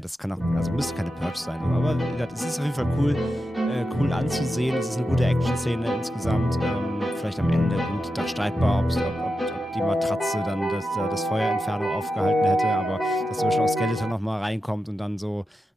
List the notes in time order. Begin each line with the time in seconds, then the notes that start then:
0.39 E1 E2 E3
0.60 B4
0.79 B3 E4 G4 B4
1.01 B3
1.21 B3 G4 B4
1.42 B3
1.60 E1 E2 E3
1.80 B4
1.99 B3 E4 G4 B4
2.20 B3
2.40 B3 G4 B4
2.60 B3
2.78 E1 E2 E3
2.97 A4
3.15 A3 C4 F#4 C5
3.37 E4
3.55 A3 F#4 C5
3.75 E4
3.93 E1 E2 E3
4.11 A4
4.30 A3 C4 F#4 C5
4.52 E4
4.71 A3 F#4 C5
4.90 E4
5.08 E1 E2 E3
5.27 B4
5.46 B3 G4 B4
5.66 E4
5.85 B3 G4 B4
6.05 E4
6.23 E1 E2 E3
6.42 B4
6.61 B3 G4 B4
6.82 E4
7.01 B3 G4 B4
7.20 E4
7.38 E1 E2 E3
7.58 B4
7.77 B3 G4 B4
7.99 E4
8.18 B3 G4 B4
8.38 E4
8.57 E1 E2 E3
8.76 B4
8.96 B3 G4 B4
9.17 E4 F#5
9.39 B3 G4 B4 G5
9.61 E4
9.80 E3 E5
10.00 B3
10.20 G4 B4 G5 A5
10.41 B4 G5
10.61 G4 B4 A5
10.81 B3 B5
10.99 E3 G5
11.19 E4
11.39 G4 B4 F#5
11.60 B4 G5
11.80 G4 B4 A5 B5
12.00 B3 G5
12.19 D#3 F#5
12.38 B3
12.58 F#4 B4
12.79 B4 F5
12.84 D#5
12.99 F#4 B4 F#5
13.20 B3 G5
13.38 D#3 F#5
13.57 D#4
13.76 F#4 B4
13.97 B4 G5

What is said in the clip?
Das kann auch, also müsste keine Purge sein so, aber es ist auf jeden Fall cool, äh, cool anzusehen. Es ist eine gute Action-Szene insgesamt. Ähm, vielleicht am Ende gut streitbar, ob, ob, ob die Matratze dann das, das Feuerinferno aufgehalten hätte, aber dass zum Beispiel auch Skeletor nochmal reinkommt und dann so